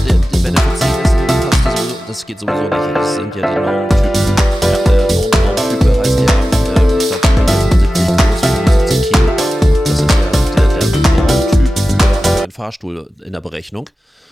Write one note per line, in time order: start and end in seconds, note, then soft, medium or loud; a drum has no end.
0.08 0.20 F2 loud
0.08 kick loud
0.08 closed hi-hat medium
0.08 tambourine soft
0.23 snare soft
0.23 closed hi-hat soft
0.33 0.44 F2 medium
0.33 kick medium
0.33 closed hi-hat medium
0.33 open hi-hat loud
0.33 tambourine medium
0.46 0.55 F2 loud
0.46 closed hi-hat medium
0.46 tambourine soft
0.57 0.72 F3 medium
0.57 0.72 F4 medium
0.57 0.72 G4 medium
0.57 0.72 A4 medium
0.57 0.72 E5 medium
0.57 kick loud
0.57 snare loud
0.57 clap loud
0.57 closed hi-hat medium
0.57 tambourine medium
0.70 closed hi-hat soft
0.70 tambourine soft
0.81 0.92 C2 medium
0.81 1.02 F3 medium
0.81 1.02 F4 medium
0.81 1.02 G4 medium
0.81 1.02 A4 medium
0.81 1.02 E5 loud
0.81 closed hi-hat medium
0.81 open hi-hat loud
0.81 tambourine medium
0.94 snare soft
0.94 closed hi-hat medium
0.94 tambourine soft
1.05 1.26 F3 medium
1.05 1.26 F4 medium
1.05 1.26 G4 medium
1.05 1.26 A4 medium
1.05 1.26 E5 loud
1.05 kick loud
1.05 closed hi-hat medium
1.05 tambourine soft
1.18 snare soft
1.18 closed hi-hat soft
1.18 tambourine soft
1.29 1.39 C2 medium
1.29 1.43 F3 medium
1.29 1.43 F4 medium
1.29 1.43 G4 medium
1.29 1.43 A4 medium
1.29 1.43 E5 loud
1.29 closed hi-hat medium
1.29 open hi-hat loud
1.29 tambourine medium
1.42 closed hi-hat medium
1.42 tambourine soft
1.53 1.63 C2 loud
1.53 kick loud
1.53 snare loud
1.53 clap loud
1.53 closed hi-hat medium
1.53 tambourine soft
1.66 1.78 F3 medium
1.66 1.78 F4 medium
1.66 1.78 G4 medium
1.66 1.78 A4 medium
1.66 1.78 E5 loud
1.66 closed hi-hat soft
1.76 closed hi-hat medium
1.76 open hi-hat loud
1.76 tambourine medium
1.89 closed hi-hat medium
1.89 tambourine soft
2.48 2.62 D3 medium
2.48 2.62 F4 medium
2.48 2.62 A4 medium
2.48 2.62 C5 medium
2.48 2.62 D5 medium
2.72 2.93 D3 medium
2.72 2.93 F4 medium
2.72 2.93 A4 medium
2.72 2.93 C5 medium
2.72 2.93 D5 loud
2.95 3.17 D3 loud
2.95 3.17 F4 medium
2.95 3.17 A4 medium
2.95 3.17 C5 medium
2.95 3.17 D5 loud
3.43 3.54 D3 medium
3.43 3.54 F4 medium
3.43 3.54 A4 medium
3.43 3.54 C5 medium
3.43 3.54 E5 medium
3.56 3.64 D3 medium
3.56 3.64 F4 medium
3.56 3.64 A4 medium
3.56 3.64 C5 medium
3.56 3.64 D5 medium
3.67 3.89 G3 medium
3.67 3.89 F4 medium
3.67 3.89 G4 medium
3.67 3.89 B4 medium
3.67 3.89 D5 medium
3.91 4.01 G1 loud
3.91 4.34 G3 loud
3.91 4.34 F4 medium
3.91 4.34 G4 medium
3.91 4.34 B4 medium
3.91 4.34 D5 loud
3.91 kick loud
3.91 closed hi-hat medium
3.91 tambourine medium
4.04 snare soft
4.04 closed hi-hat soft
4.14 4.25 G1 medium
4.14 closed hi-hat medium
4.14 open hi-hat loud
4.14 tambourine loud
4.27 4.36 G1 loud
4.27 closed hi-hat medium
4.27 tambourine soft
4.38 4.53 G3 medium
4.38 4.53 F4 medium
4.38 4.53 G4 medium
4.38 4.53 B4 medium
4.38 4.53 D5 medium
4.38 kick loud
4.38 snare loud
4.38 clap loud
4.38 closed hi-hat medium
4.38 tambourine medium
4.51 closed hi-hat soft
4.51 tambourine soft
4.62 4.73 F1 medium
4.62 4.83 G3 medium
4.62 4.83 F4 medium
4.62 4.83 G4 medium
4.62 4.83 B4 medium
4.62 4.83 D5 loud
4.62 closed hi-hat medium
4.62 open hi-hat loud
4.62 tambourine loud
4.75 snare soft
4.75 closed hi-hat medium
4.75 tambourine soft
4.86 5.07 G3 medium
4.86 5.07 F4 medium
4.86 5.07 G4 medium
4.86 5.07 B4 medium
4.86 5.08 B4 medium
4.86 5.07 D5 loud
4.86 kick loud
4.86 closed hi-hat medium
4.86 tambourine medium
4.99 snare soft
4.99 closed hi-hat soft
4.99 tambourine soft
5.09 5.20 F1 medium
5.09 5.18 A4 medium
5.09 closed hi-hat medium
5.09 open hi-hat loud
5.09 tambourine loud
5.23 5.30 A4 medium
5.23 closed hi-hat medium
5.23 tambourine soft
5.33 5.44 F1 loud
5.33 5.44 G3 medium
5.33 5.44 F4 medium
5.33 5.44 G4 medium
5.33 5.44 B4 medium
5.33 5.44 E5 medium
5.33 kick loud
5.33 snare loud
5.33 clap loud
5.33 closed hi-hat medium
5.33 tambourine soft
5.46 5.55 G3 medium
5.46 5.55 F4 medium
5.46 5.55 G4 medium
5.46 5.55 B4 medium
5.46 5.55 D5 medium
5.46 closed hi-hat soft
5.57 6.26 C3 medium
5.57 6.26 E4 medium
5.57 6.26 A4 medium
5.57 6.26 C5 medium
5.57 6.26 D5 medium
5.57 closed hi-hat medium
5.57 open hi-hat loud
5.57 tambourine medium
5.70 closed hi-hat medium
5.70 tambourine soft
5.81 5.92 C2 loud
5.81 6.29 B4 loud
5.81 kick loud
5.81 closed hi-hat medium
5.81 tambourine medium
5.94 closed hi-hat soft
6.04 6.16 C2 medium
6.04 snare soft
6.04 closed hi-hat medium
6.04 open hi-hat loud
6.04 tambourine medium
6.17 6.27 C2 loud
6.17 snare medium
6.17 closed hi-hat medium
6.17 tambourine soft
6.29 6.43 C3 medium
6.29 6.43 E4 medium
6.29 6.43 A4 medium
6.29 6.43 C5 medium
6.29 6.43 D5 medium
6.29 kick loud
6.29 snare loud
6.29 clap loud
6.29 closed hi-hat medium
6.29 tambourine medium
6.42 closed hi-hat soft
6.42 tambourine soft
6.52 6.63 A1 loud
6.52 6.74 C3 medium
6.52 6.74 E4 medium
6.52 6.74 A4 medium
6.52 6.74 C5 medium
6.52 6.74 D5 loud
6.52 kick medium
6.52 closed hi-hat medium
6.52 open hi-hat loud
6.52 tambourine loud
6.65 closed hi-hat medium
6.65 closed hi-hat soft
6.65 tambourine soft
6.76 6.98 C3 loud
6.76 6.98 E4 medium
6.76 6.85 A4 medium
6.76 6.98 A4 medium
6.76 6.98 C5 medium
6.76 6.98 D5 loud
6.76 kick loud
6.76 closed hi-hat soft
6.76 closed hi-hat medium
6.76 tambourine medium
6.89 6.96 A4 medium
6.89 closed hi-hat soft
6.89 tambourine soft
7.00 snare soft
7.00 closed hi-hat medium
7.00 open hi-hat loud
7.00 tambourine loud
7.13 clap soft
7.13 closed hi-hat medium
7.13 tambourine soft
7.24 7.35 C3 medium
7.24 7.35 E4 medium
7.24 7.35 A4 medium
7.24 7.35 C5 medium
7.24 7.35 E5 medium
7.24 kick loud
7.24 snare loud
7.24 clap loud
7.24 closed hi-hat medium
7.24 tambourine medium
7.37 7.45 C3 medium
7.37 7.45 E4 medium
7.37 7.45 A4 medium
7.37 7.45 C5 medium
7.37 7.45 D5 medium
7.37 kick medium
7.37 closed hi-hat soft
7.48 7.68 G1 medium
7.48 8.17 F3 medium
7.48 8.17 F4 medium
7.48 8.17 G4 medium
7.48 8.17 A4 medium
7.48 8.17 E5 medium
7.48 closed hi-hat medium
7.48 open hi-hat loud
7.48 tambourine medium
7.61 closed hi-hat medium
7.61 tambourine soft
7.71 7.82 F2 loud
7.71 kick loud
7.71 closed hi-hat medium
7.71 tambourine medium
7.85 snare soft
7.85 closed hi-hat soft
7.95 8.06 F2 medium
7.95 closed hi-hat medium
7.95 open hi-hat loud
7.95 tambourine medium
8.08 8.17 F2 loud
8.08 closed hi-hat medium
8.08 tambourine soft
8.19 8.34 F3 medium
8.19 8.34 F4 medium
8.19 8.34 G4 medium
8.19 8.34 A4 medium
8.19 8.34 E5 loud
8.19 kick loud
8.19 snare loud
8.19 clap loud
8.19 closed hi-hat medium
8.19 tambourine medium
8.32 closed hi-hat soft
8.32 tambourine soft
8.43 8.54 C2 medium
8.43 8.64 F3 medium
8.43 8.64 F4 medium
8.43 8.64 G4 medium
8.43 8.64 A4 medium
8.43 8.64 E5 medium
8.43 closed hi-hat medium
8.43 open hi-hat loud
8.43 tambourine loud
8.56 snare soft
8.56 closed hi-hat medium
8.56 tambourine soft
8.67 8.88 F3 medium
8.67 8.88 F4 medium
8.67 8.88 G4 medium
8.67 8.88 A4 medium
8.67 8.89 B4 medium
8.67 8.88 E5 loud
8.67 kick loud
8.67 closed hi-hat medium
8.67 closed hi-hat soft
8.67 tambourine medium
8.79 snare soft
8.79 closed hi-hat soft
8.79 tambourine soft
8.91 9.01 C2 loud
8.91 8.99 A4 medium
8.91 closed hi-hat medium
8.91 open hi-hat loud
8.91 tambourine loud
9.03 9.11 A4 medium
9.03 closed hi-hat medium
9.03 tambourine soft
9.14 9.25 C2 loud
9.14 9.25 F3 medium
9.14 9.25 F4 medium
9.14 9.25 G4 medium
9.14 9.25 A4 medium
9.14 9.25 F5 medium
9.14 kick loud
9.14 snare loud
9.14 clap loud
9.14 closed hi-hat medium
9.14 tambourine medium
9.27 9.36 F3 medium
9.27 9.36 F4 medium
9.27 9.36 G4 medium
9.27 9.45 G4 medium
9.27 9.36 A4 medium
9.27 9.36 E5 medium
9.27 closed hi-hat soft
9.38 10.07 D3 medium
9.38 10.07 F4 medium
9.38 10.07 A4 medium
9.38 10.07 C5 medium
9.38 10.07 D5 medium
9.38 closed hi-hat medium
9.38 open hi-hat loud
9.38 tambourine medium
9.51 closed hi-hat medium
9.51 tambourine soft
9.62 9.73 D2 loud
9.62 9.81 A4 medium
9.62 kick loud
9.62 closed hi-hat medium
9.62 tambourine soft
9.75 closed hi-hat soft
9.86 9.96 D2 medium
9.86 snare soft
9.86 closed hi-hat medium
9.86 open hi-hat loud
9.86 tambourine medium
9.99 10.08 D2 loud
9.99 snare soft
9.99 closed hi-hat soft
9.99 tambourine soft
10.10 10.24 D3 medium
10.10 10.24 F4 medium
10.10 10.24 A4 medium
10.10 10.24 C5 medium
10.10 10.24 D5 medium
10.10 kick loud
10.10 snare loud
10.10 clap loud
10.10 closed hi-hat medium
10.10 tambourine medium
10.22 closed hi-hat soft
10.22 tambourine soft
10.33 10.44 C2 medium
10.33 10.55 D3 medium
10.33 10.55 F4 medium
10.33 10.55 A4 medium
10.33 10.55 C5 medium
10.33 10.55 D5 loud
10.33 kick medium
10.33 closed hi-hat medium
10.33 open hi-hat loud
10.33 tambourine loud
10.46 closed hi-hat soft
10.46 closed hi-hat medium
10.46 tambourine soft
10.57 10.78 D3 loud
10.57 10.78 F4 medium
10.57 10.91 G4 medium
10.57 10.78 A4 medium
10.57 10.78 C5 medium
10.57 10.79 D5 loud
10.57 kick loud
10.57 closed hi-hat medium
10.57 closed hi-hat soft
10.57 tambourine medium
10.70 closed hi-hat soft
10.70 tambourine soft
10.81 10.92 A1 medium
10.81 snare soft
10.81 closed hi-hat medium
10.81 open hi-hat loud
10.81 tambourine loud
10.93 11.26 D2 medium
10.93 11.58 E4 medium
10.93 clap soft
10.93 closed hi-hat soft
10.93 tambourine soft
11.05 11.16 D3 medium
11.05 11.16 F4 medium
11.05 11.16 A4 medium
11.05 11.16 C5 medium
11.05 11.16 E5 medium
11.05 kick loud
11.05 snare loud
11.05 clap loud
11.05 closed hi-hat medium
11.05 tambourine medium
11.18 11.26 D3 medium
11.18 11.26 F4 medium
11.18 11.26 A4 medium
11.18 11.26 C5 medium
11.18 11.26 D5 medium
11.18 kick medium
11.18 closed hi-hat soft
11.29 11.39 C2 medium
11.29 11.98 G3 medium
11.29 11.98 F4 medium
11.29 11.98 G4 medium
11.29 11.98 B4 medium
11.29 11.98 D5 medium
11.29 closed hi-hat medium
11.29 open hi-hat loud
11.29 tambourine medium
11.41 closed hi-hat medium
11.41 tambourine soft
11.52 11.63 G1 medium
11.52 kick loud
11.52 closed hi-hat loud
11.52 closed hi-hat medium
11.52 tambourine medium
11.52 shaker soft
11.66 snare soft
11.66 closed hi-hat soft
11.66 shaker soft
11.76 11.87 G1 medium
11.76 closed hi-hat medium
11.76 open hi-hat loud
11.76 tambourine medium
11.76 shaker medium
11.89 11.98 G1 loud
11.89 closed hi-hat medium
11.89 tambourine soft
11.89 shaker soft
12.00 12.15 G3 medium
12.00 12.15 F4 medium
12.00 12.15 G4 medium
12.00 12.15 B4 medium
12.00 12.15 D5 medium
12.00 kick loud
12.00 snare loud
12.00 clap loud
12.00 closed hi-hat medium
12.00 tambourine medium
12.00 shaker soft
12.13 closed hi-hat soft
12.13 tambourine soft
12.13 shaker soft
12.24 12.35 F1 medium
12.24 12.45 G3 medium
12.24 12.45 F4 medium
12.24 12.45 G4 medium
12.24 12.45 B4 medium
12.24 12.45 D5 medium
12.24 closed hi-hat medium
12.24 open hi-hat loud
12.24 tambourine medium
12.24 shaker medium
12.37 snare soft
12.37 closed hi-hat medium
12.37 tambourine soft
12.37 shaker soft